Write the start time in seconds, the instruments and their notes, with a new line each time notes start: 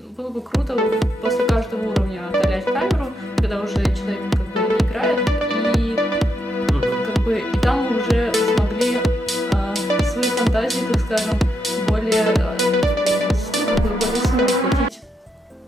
0.55 string section G3 B3 E4 B4, kick
0.78 digital synth lead A4
0.92 digital synth lead A4
1.02 kick
1.25 digital synth lead B4
1.40 digital synth lead B4
1.49 kick
1.96 kick
2.34 digital synth lead D5
2.43 digital synth lead D5, kick
2.67 digital synth lead B4
2.81 digital synth lead B4
2.91 kick
3.38 kick
3.76 kick
3.85 kick
4.32 kick
4.56 digital synth lead A4
4.70 digital synth lead A4
4.80 kick
5.03 digital synth lead B4
5.18 digital synth lead B4
5.27 digital synth lead D5, kick
5.41 digital synth lead D5
5.51 digital synth lead D5
5.65 digital synth lead D5
5.74 kick
5.98 digital synth lead D5
6.12 digital synth lead D5
6.21 kick
6.69 kick
6.83 digital synth lead B4
6.92 digital synth lead B4
7.16 kick
7.54 kick
7.63 kick
8.10 string section F#3, kick
8.34 digital synth lead A4, open hi-hat
8.48 digital synth lead A4
8.58 kick
8.81 digital synth lead B4, open hi-hat
8.95 digital synth lead B4
9.05 kick
9.29 open hi-hat
9.52 kick
9.76 open hi-hat
9.90 digital synth lead D5
9.99 digital synth lead D5, kick
10.23 digital synth lead B4, open hi-hat
10.37 digital synth lead B4, open hi-hat
10.47 kick
10.70 open hi-hat
10.94 kick
11.18 open hi-hat
11.32 kick
11.41 kick
11.65 open hi-hat
11.88 kick, riser
12.12 digital synth lead A4, open hi-hat
12.26 digital synth lead A4
12.36 kick
12.59 digital synth lead B4, open hi-hat
12.74 digital synth lead B4
12.83 digital synth lead D5, kick
12.97 digital synth lead D5
13.06 digital synth lead D5, open hi-hat
13.21 digital synth lead D5
13.30 kick
13.54 digital synth lead D5, open hi-hat
13.68 digital synth lead D5
13.77 kick
14.01 open hi-hat
14.15 open hi-hat
14.25 kick
14.39 digital synth lead B4
14.48 digital synth lead B4, open hi-hat
14.72 kick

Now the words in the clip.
было бы круто после каждого уровня отдалять камеру, когда уже человек как бы не играет, и угу. как бы и там мы уже смогли э, свою фантазию, так скажем, более э, ну, как бы более сильно воплотить